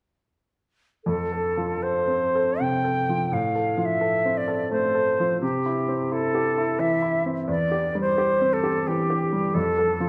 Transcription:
1.05 3.28 F2 soft
1.05 1.84 A4 soft
1.32 1.72 A4 soft
1.57 1.98 F3 soft
1.83 2.25 A4 soft
1.83 2.63 C5 soft
2.07 2.50 C4 soft
2.35 2.76 A4 soft
2.60 2.99 C3 soft
2.60 3.35 G5 soft
2.84 3.22 A4 soft
3.09 3.32 F3 soft
3.32 5.38 A2 soft
3.32 3.87 F5 soft
3.55 3.92 A4 soft
3.77 4.15 F3 soft
3.85 4.39 E5 soft
4.01 4.39 A4 soft
4.25 4.63 C4 soft
4.37 4.72 D5 soft
4.48 4.85 A4 soft
4.71 5.09 A3 soft
4.71 5.41 C5 soft
4.95 5.32 A4 soft
5.20 5.42 F3 soft
5.42 7.44 C3 soft
5.42 6.14 G4 soft
5.66 6.03 E4 soft
5.88 6.25 C4 soft
6.12 6.48 E4 soft
6.12 6.81 A4 medium
6.35 6.71 G4 soft
6.58 6.94 E4 soft
6.79 7.16 E3 soft
6.79 7.24 E5 soft
7.02 7.39 E4 soft
7.26 7.49 C4 soft
7.47 9.51 E2 soft
7.47 7.97 D5 soft
7.72 8.08 G4 soft
7.95 8.32 G3 soft
8.01 8.55 C5 soft
8.18 8.55 G4 soft
8.41 8.78 C4 soft
8.53 8.89 A4 soft
8.64 9.01 G4 soft
8.87 9.24 E3 soft
8.87 9.56 G4 soft
9.10 9.46 G4 soft
9.32 9.55 G3 soft
9.54 10.09 F2 soft
9.54 10.09 A4 medium
9.78 10.09 A4 soft
10.00 10.09 F3 soft

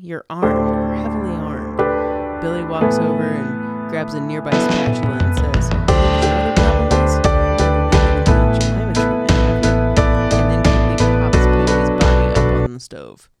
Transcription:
0.42 2.78 D2 medium
0.42 2.78 A2 soft
0.42 1.39 D4 medium
0.42 1.39 G4 medium
0.42 1.39 A4 medium
0.42 1.39 C5 medium
1.79 2.75 D4 medium
1.79 2.75 G4 medium
1.79 2.75 A4 medium
1.79 2.75 B4 medium
2.81 5.50 A2 medium
2.81 5.50 E3 medium
2.81 3.90 B3 medium
2.81 3.91 E4 medium
2.81 3.91 A4 medium
2.81 3.91 B4 medium
4.52 5.48 B3 medium
4.52 5.49 E4 medium
4.52 5.49 A4 medium
4.52 5.48 B4 medium
4.52 snare soft
4.69 snare soft
4.86 high tom medium
5.03 high tom soft
5.20 mid tom medium
5.37 mid tom medium
5.54 floor tom medium
5.71 floor tom medium
5.88 6.44 D2 medium
5.88 6.87 A2 medium
5.88 6.13 D4 medium
5.88 6.13 G4 medium
5.88 6.13 A4 medium
5.88 6.13 C5 medium
5.88 kick medium
5.88 closed hi-hat medium
5.88 crash medium
6.22 6.47 D4 medium
6.22 6.47 G4 medium
6.22 6.47 A4 medium
6.22 6.47 C5 medium
6.22 closed hi-hat medium
6.57 6.85 D2 medium
6.57 6.81 D4 medium
6.57 6.81 G4 medium
6.57 6.81 A4 medium
6.57 6.81 B4 medium
6.57 kick medium
6.57 snare medium
6.57 closed hi-hat medium
6.91 7.19 D2 medium
6.91 7.15 D4 medium
6.91 7.15 G4 medium
6.91 7.15 A4 medium
6.91 7.15 C5 medium
6.91 closed hi-hat medium
7.24 7.53 D2 medium
7.24 7.49 D4 medium
7.24 7.49 G4 medium
7.24 7.49 A4 medium
7.24 7.49 D5 loud
7.24 kick medium
7.24 closed hi-hat medium
7.58 7.87 D2 medium
7.58 7.83 D4 medium
7.58 7.83 G4 medium
7.58 7.83 A4 medium
7.58 7.83 B4 medium
7.58 closed hi-hat medium
7.92 8.21 D2 loud
7.92 8.17 D4 medium
7.92 8.17 G4 medium
7.92 8.17 A4 medium
7.92 8.17 B4 medium
7.92 kick loud
7.92 snare medium
7.92 closed hi-hat medium
8.26 9.11 A1 medium
8.26 9.25 A2 medium
8.26 9.26 E3 medium
8.26 8.82 B3 medium
8.26 8.82 E4 medium
8.26 8.82 A4 medium
8.26 8.82 B4 medium
8.26 kick medium
8.26 closed hi-hat medium
8.61 closed hi-hat medium
8.95 9.20 B3 medium
8.95 9.20 E4 medium
8.95 9.20 A4 medium
8.95 9.20 B4 medium
8.95 closed hi-hat medium
9.29 9.57 A1 medium
9.29 9.53 B3 medium
9.29 9.53 E4 medium
9.29 9.53 A4 medium
9.29 9.54 B4 medium
9.29 kick medium
9.29 snare medium
9.29 closed hi-hat medium
9.63 9.91 A1 medium
9.63 9.87 B3 medium
9.63 9.87 E4 medium
9.63 9.88 A4 medium
9.63 9.87 B4 medium
9.63 closed hi-hat medium
9.97 10.25 A1 medium
9.97 10.21 B3 medium
9.97 10.21 E4 medium
9.97 10.21 A4 medium
9.97 10.21 D5 loud
9.97 kick medium
9.97 closed hi-hat medium
10.31 10.59 A1 medium
10.31 10.55 B3 medium
10.31 10.55 E4 medium
10.31 10.55 A4 medium
10.31 10.55 D5 medium
10.31 closed hi-hat medium
10.65 10.93 A1 medium
10.65 10.89 B3 medium
10.65 10.89 E4 medium
10.65 10.89 A4 medium
10.65 10.89 D5 medium
10.65 kick loud
10.65 snare medium
10.65 closed hi-hat medium
10.98 11.27 A1 medium
10.98 11.24 B3 medium
10.98 11.24 E4 medium
10.98 11.24 A4 medium
10.98 11.24 B4 medium
10.98 closed hi-hat medium
11.33 11.89 B1 medium
11.33 12.31 B2 medium
11.33 12.31 F#3 medium
11.33 11.57 D4 medium
11.33 11.57 F#4 medium
11.33 11.57 A4 medium
11.33 11.58 B4 medium
11.33 kick loud
11.33 closed hi-hat medium
11.67 11.91 D4 medium
11.67 11.91 F#4 medium
11.67 11.91 A4 medium
11.67 11.92 B4 medium
11.67 closed hi-hat medium
12.01 12.29 B1 medium
12.01 12.26 D4 medium
12.01 12.26 F#4 medium
12.01 12.26 A4 medium
12.01 12.26 B4 medium
12.01 kick loud
12.01 snare medium
12.01 closed hi-hat medium
12.35 12.63 B1 medium
12.35 12.60 D4 medium
12.35 12.59 F#4 medium
12.35 12.60 A4 medium
12.35 12.60 B4 medium
12.35 closed hi-hat medium
12.35 floor tom medium

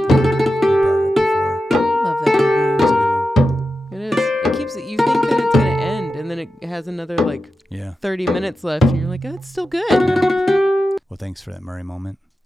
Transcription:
0.00 0.39 D#4 medium
0.00 0.62 G4 soft
0.10 0.17 A4 medium
0.10 frame drum medium
0.10 darbuka dum medium
0.17 0.24 A4 medium
0.24 0.32 A4 medium
0.32 0.39 A4 medium
0.39 0.46 A4 medium
0.46 1.16 A4 medium
0.62 1.88 G4 medium
0.62 darbuka ka soft
1.16 1.77 A4 medium
1.71 2.32 A#4 medium
1.71 frame drum medium
1.75 darbuka tek medium
2.26 2.39 A4 medium
2.34 3.59 G4 medium
2.39 2.85 A4 medium
2.79 4.14 A#4 medium
2.79 darbuka tek medium
2.79 frame drum medium
3.36 frame drum medium
3.36 darbuka dum medium
3.92 darbuka ka soft
4.12 5.10 D5 medium
4.17 5.23 C5 medium
4.17 darbuka ka soft
4.45 darbuka tek medium
4.45 frame drum medium
4.99 5.06 A#4 medium
5.07 5.14 A#4 medium
5.15 5.23 A#4 medium
5.23 5.31 A#4 medium
5.31 5.38 A#4 medium
5.38 5.61 A#4 medium
5.54 7.69 A4 medium
5.54 frame drum medium
5.54 darbuka dum medium
6.10 darbuka ka soft
7.18 darbuka tek medium
7.18 frame drum medium
8.27 darbuka tek medium
8.27 frame drum medium
8.81 frame drum medium
8.81 darbuka dum medium
9.37 darbuka ka soft
9.64 darbuka ka soft
9.90 10.00 F#4 medium
9.90 darbuka tek medium
9.90 frame drum medium
10.00 10.07 F#4 medium
10.07 10.15 F#4 medium
10.16 10.22 F#4 medium
10.22 10.29 F#4 medium
10.30 10.54 F#4 medium
10.48 10.98 G4 medium

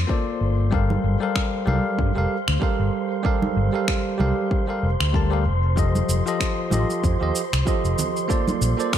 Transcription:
0.00 8.98 C5 medium
0.00 8.98 C6 medium
0.07 0.68 A#3 medium
0.07 0.68 F4 medium
0.07 0.69 A4 medium
0.07 0.69 C5 medium
0.07 0.70 D5 medium
0.07 kick loud
0.41 0.95 G1 medium
0.71 1.17 G3 medium
0.71 1.17 G4 medium
0.71 1.18 A4 medium
0.71 1.18 A#4 medium
0.71 1.18 F5 medium
0.71 kick loud
0.90 high conga medium
1.04 1.15 G1 medium
1.20 1.63 G3 medium
1.20 1.63 G4 medium
1.20 1.64 A4 medium
1.20 1.64 A#4 medium
1.20 1.64 F5 medium
1.36 finger snap medium
1.36 kick loud
1.65 1.78 C2 medium
1.65 2.11 G3 medium
1.65 2.12 G4 medium
1.65 2.12 A4 medium
1.65 2.12 A#4 medium
1.65 2.13 F5 medium
1.65 high conga medium
1.99 2.10 G2 medium
1.99 kick loud
2.15 2.25 F1 medium
2.15 2.35 G3 medium
2.15 2.35 G4 medium
2.15 2.36 A4 medium
2.15 2.36 A#4 medium
2.15 2.37 F5 medium
2.48 2.56 D2 medium
2.48 finger snap medium
2.60 3.21 G3 medium
2.60 3.21 G4 medium
2.60 3.21 A4 medium
2.60 3.22 A#4 medium
2.60 3.22 F5 medium
2.60 kick loud
2.79 2.88 G1 medium
3.23 3.69 G3 medium
3.23 3.69 G4 medium
3.23 3.70 A4 medium
3.23 3.70 A#4 medium
3.23 3.71 F5 medium
3.23 kick loud
3.42 high conga medium
3.56 3.67 G1 medium
3.72 4.15 G3 medium
3.72 4.16 G4 medium
3.72 4.16 A4 medium
3.72 4.17 A#4 medium
3.72 4.17 F5 medium
3.88 finger snap medium
3.88 kick loud
4.18 4.31 C2 medium
4.18 4.64 G3 medium
4.18 4.64 G4 medium
4.18 4.64 A4 medium
4.18 4.65 A#4 medium
4.18 4.65 F5 medium
4.18 high conga medium
4.51 kick loud
4.67 4.88 G3 medium
4.67 4.88 G4 medium
4.67 4.88 A4 medium
4.67 4.89 A#4 medium
4.67 4.89 F5 medium
4.83 4.94 F1 medium
5.00 5.47 D2 medium
5.00 finger snap medium
5.12 5.28 G3 medium
5.12 5.29 G4 medium
5.12 5.29 A4 medium
5.12 5.29 A#4 medium
5.12 5.30 A5 medium
5.12 kick loud
5.30 5.42 G3 medium
5.30 5.43 G4 medium
5.30 5.43 A4 medium
5.30 5.44 A#4 medium
5.30 5.44 F5 medium
5.45 6.00 F1 medium
5.76 6.22 F3 medium
5.76 6.22 F4 medium
5.76 6.23 G4 medium
5.76 6.23 A4 medium
5.76 6.23 D#5 medium
5.76 kick medium
5.76 shaker soft
5.95 high conga medium
5.95 shaker soft
6.08 6.20 F1 medium
6.08 shaker medium
6.25 6.68 F3 medium
6.25 6.69 F4 medium
6.25 6.69 G4 medium
6.25 6.69 A4 medium
6.25 6.70 D#5 medium
6.25 shaker soft
6.40 finger snap medium
6.40 kick medium
6.40 shaker soft
6.70 6.83 A1 medium
6.70 7.17 F3 medium
6.70 7.17 F4 medium
6.70 7.17 G4 medium
6.70 7.18 A4 medium
6.70 7.18 D#5 medium
6.70 high conga medium
6.70 shaker medium
6.90 shaker soft
7.04 7.15 F2 medium
7.04 kick loud
7.04 shaker soft
7.19 7.30 D#2 medium
7.19 7.40 F3 medium
7.19 7.40 F4 medium
7.19 7.41 G4 medium
7.19 7.41 A4 medium
7.19 7.42 D#5 medium
7.36 shaker medium
7.53 7.61 C2 medium
7.53 finger snap medium
7.53 shaker soft
7.65 8.26 F3 medium
7.65 8.26 F4 medium
7.65 8.27 G4 medium
7.65 8.27 A4 medium
7.65 8.28 D#5 medium
7.65 kick medium
7.65 shaker soft
7.84 7.93 F1 medium
7.84 shaker soft
7.99 low conga medium
7.99 shaker medium
8.17 shaker soft
8.28 8.74 A#3 medium
8.28 8.75 F4 medium
8.28 8.75 A4 medium
8.28 8.75 C5 medium
8.28 8.76 D5 medium
8.28 kick medium
8.28 shaker soft
8.48 high conga medium
8.48 shaker soft
8.61 8.72 A#1 medium
8.61 shaker medium
8.77 8.98 A#3 medium
8.77 8.98 F4 medium
8.77 8.98 A4 medium
8.77 8.98 C5 medium
8.77 8.98 D5 medium
8.77 shaker soft
8.93 finger snap medium
8.93 kick medium
8.93 shaker soft

